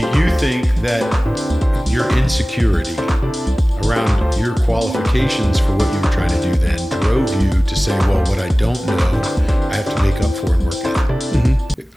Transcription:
Already playing: F4 A5
0.00 G3 F4 G4 A4 C5, closed hi-hat, tambourine
0.14 kick, clap, closed hi-hat, tambourine
0.27 D2 F4 G4 A4 C5
0.38 A1 C4, open hi-hat, tambourine
0.52 closed hi-hat, tambourine
0.63 kick, closed hi-hat, tambourine
0.76 A1, closed hi-hat, tambourine
0.83 B4 G5
0.88 open hi-hat, tambourine
1.01 A2 C4 G4 A4 B4, closed hi-hat, tambourine
1.12 kick, clap, closed hi-hat, tambourine
1.26 A2 D3 D4 E4 G4 C5
1.37 E4, open hi-hat, tambourine
1.50 D2, closed hi-hat, tambourine
1.61 D3 D4 E4 G4 C5, kick, closed hi-hat, tambourine
1.75 tambourine
1.86 C2 C5, open hi-hat, tambourine
1.99 D3 D4 E4 G4 C5, open hi-hat, tambourine
2.11 kick, clap, closed hi-hat, tambourine
2.24 A1
2.35 D2, open hi-hat, tambourine
2.49 closed hi-hat, tambourine
2.60 kick, closed hi-hat, tambourine
2.73 C2, tambourine
2.83 A5, open hi-hat, tambourine
2.98 C3 D4 E4 A4 C5 D5, closed hi-hat, tambourine
3.09 kick, clap, closed hi-hat, tambourine
3.22 C3 D4 E4 A4 D5
3.34 open hi-hat, tambourine
3.47 C2, closed hi-hat, tambourine
3.58 F4, kick, closed hi-hat, tambourine
3.71 tambourine
3.83 G1, open hi-hat, tambourine
3.92 G3 F4 G4 A4 C5, closed hi-hat
3.97 tambourine
4.07 kick, clap, closed hi-hat, tambourine
4.21 D2 F4 G4 A4 C5
4.32 A1 C4, open hi-hat, tambourine
4.45 closed hi-hat, tambourine
4.57 kick, closed hi-hat, tambourine
4.70 A1, tambourine
4.77 B4 G5
4.81 open hi-hat, tambourine
4.94 A2 C4 G4 A4 B4, closed hi-hat, tambourine
5.05 kick, clap, closed hi-hat, tambourine
5.19 A2 D3 D4 E4 G4 C5
5.30 E4, open hi-hat, tambourine
5.43 D2, closed hi-hat, tambourine
5.54 D3 D4 E4 G4 C5, kick, closed hi-hat, tambourine
5.68 tambourine
5.80 C2 D3 D4 E4 G4 D5, open hi-hat, tambourine
5.86 C5
5.93 open hi-hat, tambourine
6.03 D3 D4 E4 G4 C5, kick, clap, closed hi-hat, tambourine
6.17 A1
6.29 D2, open hi-hat, tambourine
6.42 closed hi-hat, tambourine
6.53 kick, closed hi-hat, tambourine
6.66 C2, tambourine
6.78 D5, open hi-hat, tambourine
6.91 C3 D4 E4 A4 C5, closed hi-hat, tambourine
6.98 A5
7.03 kick, clap, closed hi-hat, tambourine
7.16 C3 D4 E4 A4 D5
7.27 open hi-hat, tambourine
7.40 C2, closed hi-hat, tambourine
7.52 F4, kick, closed hi-hat, tambourine
7.65 tambourine
7.76 G1, open hi-hat, tambourine
7.86 G3 F4 G4 A4 C5, closed hi-hat, tambourine
8.01 kick, clap, closed hi-hat, tambourine
8.14 D2 F4 G4 A4 C5
8.26 A1 C4, open hi-hat, tambourine
8.39 closed hi-hat, tambourine
8.49 B4, kick, closed hi-hat, tambourine
8.63 A1, closed hi-hat, tambourine
8.70 G5
8.75 open hi-hat, tambourine
8.88 A2 C4 G4 A4 B4, closed hi-hat, tambourine
8.99 kick, clap, closed hi-hat, tambourine
9.13 A2 D3 D4 E4 G4 C5, tambourine
9.23 E4, clap, open hi-hat, tambourine
9.37 D2, kick, closed hi-hat, tambourine
9.48 D3 D4 E4 G4 C5, kick, closed hi-hat, tambourine
9.62 tambourine
9.73 open hi-hat, tambourine
9.80 C5
9.86 D3 D4 E4 G4 C5, open hi-hat, tambourine
9.97 kick, clap, closed hi-hat, tambourine
10.11 tambourine
10.22 D2, open hi-hat, tambourine
10.36 closed hi-hat, tambourine
10.47 kick, closed hi-hat, tambourine
10.60 C2, tambourine
10.71 D5, open hi-hat, tambourine
10.85 C3 D4 E4 A4 C5, closed hi-hat, tambourine
10.91 A5
10.96 kick, clap, closed hi-hat, tambourine
11.09 C3 D4 E4 A4 D5, cross-stick
11.21 open hi-hat, tambourine
11.33 C2, closed hi-hat, tambourine
11.45 F4, kick, closed hi-hat, tambourine
11.59 tambourine
11.70 G1, open hi-hat, tambourine

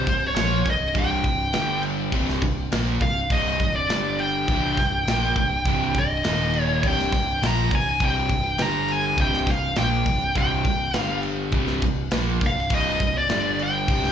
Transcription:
Already playing: C5
0.06 C1 C2 G2, kick, crash
0.27 C#5
0.36 A#1 A#2 F3 A#3, snare, crash
0.65 C1 C2 G2, kick, crash
0.70 D#5
0.94 C1 C2 G2 C3, kick, crash
0.98 G5
1.24 C1 C2 G2, kick, crash
1.53 G1 G2 D3 G3, snare, crash
1.83 crash
2.12 C1 C2 G2 C3, kick, crash
2.29 snare
2.42 C1 C2 G2, kick, crash
2.72 A#1 A#2 F3 A#3, snare, crash
3.00 C1 C2 G2 F5, kick, crash
3.30 C1 C2 G2 C3 D#5, kick, crash
3.60 C1 C2 G2, kick, crash
3.76 D5
3.88 G1 G2 D3 G3, snare, crash
4.19 G5, crash
4.48 C1 C2 G2 C3, kick, crash
4.77 C1 C2 G2, kick, snare, crash
5.07 A#1 A#2 F3 A#3, snare, crash
5.36 C1 C2 G2, kick, crash
5.65 C1 C2 G2 C3, kick, crash
5.95 C1 C2 G2, kick, crash
5.99 D#5
6.24 D#1 D#2 A#2 D#3, snare, crash
6.53 crash
6.63 C#5
6.83 C1 C2 G2 C3, kick, crash
6.87 G5
6.99 snare
7.12 C1 C2 G2, kick, snare, crash
7.42 A#1 A#2 F3 A#3, snare, crash
7.46 A#5
7.71 C1 C2 G2 G#5, kick, crash
8.00 C1 C2 G2 C3, kick, crash
8.05 G5
8.29 C1 C2 G2, kick, crash
8.58 G1 G2 D3 G3 A#5, snare, crash
8.88 G#5, crash
9.17 C1 C2 G2 C3 G5, kick, crash
9.34 snare
9.46 C1 C2 G2, kick, snare, crash
9.51 F5
9.76 A#1 A#2 F3 A#3 G5, snare, crash
10.06 C1 C2 G2, kick, crash
10.35 C1 C2 G2 C3 G5, kick, crash
10.64 C1 C2 G2, kick, crash
10.93 G1 G2 D3 G3, snare, crash
10.98 F5
11.23 crash
11.52 C1 C2 G2 C3, kick, crash
11.67 snare
11.82 C1 C2 G2, kick, crash
12.11 A#1 A#2 F3 A#3, snare, crash
12.41 C1 C2 G2, kick, crash
12.47 F5
12.70 C1 C2 G2 C3, kick, crash
12.75 D#5
13.00 C1 C2 G2, kick, crash
13.18 D5
13.29 G1 G2 D3 G3, snare, crash
13.59 G5, crash
13.88 C1 C2 G2 C3, kick, crash
14.04 snare

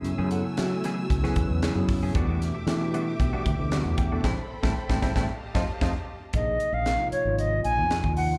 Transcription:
Already playing: F#2 C#3 F#3 A3 B3 E4 G#4 E5 G#5 E6
0.04 closed hi-hat
0.18 F#2 E3 A3 C#4 G#4
0.31 C#3 F#3 B3 E4 A4 F#5, closed hi-hat
0.44 muted clean electric guitar stroke
0.57 F#3 E5, snare, closed hi-hat
0.71 muted clean electric guitar stroke
0.84 C#3 E3 F#3 A3 B3 C#4 E4 F#4 G#4, snare, closed hi-hat
0.98 muted clean electric guitar stroke
1.10 C#2, muted clean electric guitar stroke, kick, closed hi-hat
1.23 C#3 E3 F#3 A3 B3 C#4 E4 G#4 B4, snare
1.36 E2, kick, closed hi-hat
1.50 E2
1.62 E3 A3 C#4 G#4, snare, closed hi-hat
1.75 F#2 C#3 F#3 B3 E4 G#4, muted clean electric guitar stroke
1.89 muted clean electric guitar stroke, kick, snare, open hi-hat
2.03 A3 C#4 G#4
2.14 E2 B2 E3 G3 A3 B3 D4 F#4 G4 E5 D6, kick, closed hi-hat
2.27 E2 G3 B3 D4 F#4
2.41 muted clean electric guitar stroke, snare, closed hi-hat
2.55 muted clean electric guitar stroke
2.67 B2 E3 A3 D4 G4, snare, closed hi-hat
2.81 muted clean electric guitar stroke
2.94 G3 B3 D4 F#4, closed hi-hat
3.07 muted clean electric guitar stroke
3.19 B1 B2 E3 A3 D4 G4 G5, muted clean electric guitar stroke, kick, closed hi-hat
3.33 G3 B3 D4 F#4
3.45 D2, muted clean electric guitar stroke, kick, closed hi-hat
3.59 D2 B2 E3 A3 D4 G4
3.72 G3 B3 D4 F#4 F#5, snare, closed hi-hat
3.85 E2, muted clean electric guitar stroke
3.97 G5, muted clean electric guitar stroke, kick, closed hi-hat
4.11 B2 E3 A3 B3 D4 F#4 A4
4.24 A1 G3 A3 C4 E4 A4 C5 E5 G5 A5 B5, kick, snare
4.63 A1 G3 A3 C4 E4 E5 G5 A5, kick, snare
4.89 A1 G3 A3 C4 E4 E5 G5 A5, kick, snare
5.02 A1 G3 A3 C4 E4 E5 G5 A5, kick, snare
5.15 A1 G3 A3 C4 E4 E5 G5 A5, kick, snare
5.28 G4 D#5 F5 A5
5.55 F2 F3 A3 C4 D#4 F4 D#5 F5 A5, kick, snare
5.81 F2 F3 A3 C4 D#4 F4 D#5 F5 A5, kick, snare
6.33 A#1 C3 F3 A#3 D#4 G#4 D#5, kick, closed hi-hat
6.60 closed hi-hat
6.72 A#1 F5
6.86 C3 F3 A#3 D#4 A#4, snare, closed hi-hat
7.00 C3 F3 A#3 D#4 F4
7.12 C#5, muted fretless electric bass stroke, closed hi-hat
7.25 G#1 C3 F3 A#3 D#4 F4
7.38 D#5, closed hi-hat
7.64 A#1 G#5, closed hi-hat
7.78 F2
7.91 snare, closed hi-hat
8.04 D#2 C3 F3 A#3 D#4 F4, kick
8.17 C3 F3 A#3 D#4 F4 F#5, open hi-hat

